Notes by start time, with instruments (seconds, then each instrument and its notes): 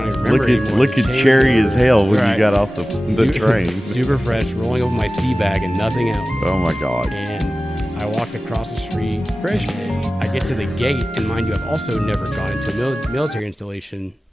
Already playing: fingered electric bass A#1, string machine A#2 G#3 C#4 D#4, tine electric piano G#3 C#4 D#4, oboe D#5
0.02 tine electric piano C#5
0.11 kick, closed hi-hat
0.26 closed hi-hat
0.30 fingered electric bass C2, oboe C#5
0.48 closed hi-hat
0.65 snare, closed hi-hat
0.70 finger snap
0.87 closed hi-hat
1.03 oboe F5, kick, closed hi-hat
1.26 oboe G5, closed hi-hat
1.38 string machine D#3 G3 F4, tine electric piano F3 C#4, kick, closed hi-hat
1.42 fingered electric bass D#2, tine electric piano D#4 F4
1.51 tine electric piano G4
1.78 kick, closed hi-hat
1.99 closed hi-hat
2.14 snare, closed hi-hat
2.19 finger snap
2.39 tine electric piano F5
2.54 tine electric piano D#5, kick, closed hi-hat
2.76 tine electric piano C#5, snare, closed hi-hat
2.88 tine electric piano F#3 A#3 F4, string machine F#3 G#3 A#3 F4, closed hi-hat
2.93 fingered electric bass F#1, tine electric piano G#4
3.25 kick, closed hi-hat
3.30 muted fingered electric bass stroke
3.47 closed hi-hat
3.52 fingered electric bass A#1
3.65 snare, closed hi-hat
3.69 finger snap
3.87 closed hi-hat
4.03 fingered electric bass C2, closed hi-hat
4.25 closed hi-hat
4.40 fingered electric bass F2, tine electric piano F3 G#3 D#4 G4, string machine D#4 G4, kick, closed hi-hat
4.63 closed hi-hat
4.78 closed hi-hat
4.83 oboe A5
4.99 kick, closed hi-hat
5.14 fingered electric bass F2, string machine D#3 A3 F4 C5, tine electric piano F3 C4 D#4, snare, closed hi-hat
5.19 tine electric piano A4, finger snap
5.54 kick, closed hi-hat
5.75 snare, closed hi-hat
5.88 tine electric piano D#3 C4 C#4, string machine D#3 G#3, closed hi-hat
5.92 fingered electric bass A#1, string machine D#4, tine electric piano G#4, oboe A#5
6.14 kick
6.26 oboe C6, closed hi-hat
6.31 fingered electric bass C2
6.48 closed hi-hat
6.65 snare, closed hi-hat
6.70 finger snap
7.04 oboe G#5, kick, closed hi-hat
7.26 oboe G5, closed hi-hat
7.38 string machine D#3 G3 C#4 F4, tine electric piano F3 C#4, kick, closed hi-hat
7.42 fingered electric bass D#2, tine electric piano D#4 G4
7.77 kick, closed hi-hat
8.00 closed hi-hat
8.14 snare, closed hi-hat
8.19 finger snap
8.36 closed hi-hat
8.54 tine electric piano F5, kick, closed hi-hat
8.75 kick, closed hi-hat
8.89 fingered electric bass F#1, string machine C#3 G#3 A#3 G#4, tine electric piano F#3 G#3 F#5, closed hi-hat
8.93 tine electric piano F3 G#4
8.98 tine electric piano A#3
9.11 closed hi-hat
9.25 tine electric piano F5, kick, closed hi-hat
9.30 muted fingered electric bass stroke
9.47 closed hi-hat
9.52 fingered electric bass A#1
9.65 tine electric piano G#5, snare, closed hi-hat
9.70 finger snap
9.89 fingered electric bass F#1, tine electric piano C#5 A#5
10.03 fingered electric bass F#2, tine electric piano F5 C6, closed hi-hat
10.25 tine electric piano C#5, closed hi-hat
10.40 fingered electric bass F1, tine electric piano F3 G#3 D#4, string machine F3 G#3 D#4 G4, kick, closed hi-hat
10.45 tine electric piano G4
10.78 oboe F5, closed hi-hat
10.99 kick, closed hi-hat
11.14 string machine D#3 A3 F4, tine electric piano F3 C4, snare, closed hi-hat
11.18 fingered electric bass F1, tine electric piano D#4 A4, finger snap
11.36 closed hi-hat
11.54 kick, closed hi-hat
11.75 closed hi-hat
11.90 fingered electric bass A#1, tine electric piano D#3 A#3, string machine G#3 C#4 D#4, closed hi-hat
11.94 tine electric piano C#4 G#4, oboe D#5
12.14 kick
12.26 closed hi-hat
12.30 fingered electric bass C2, oboe C#5, snare
12.48 closed hi-hat
12.65 snare, closed hi-hat
12.70 finger snap
13.03 oboe F5, kick, closed hi-hat
13.26 oboe G5, closed hi-hat